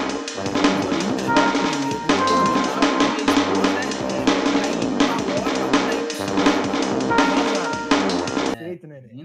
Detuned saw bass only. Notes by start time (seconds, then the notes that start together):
Already playing: C2
0.37 G2
0.92 C2
1.01 C2
2.10 G2
2.28 F2
2.46 C2
3.28 G2
3.83 C2
3.91 C2
4.64 A#1
4.92 G1
5.37 C2
6.19 G2
6.73 C2
6.83 C2
7.92 G2
8.10 F2
8.28 C2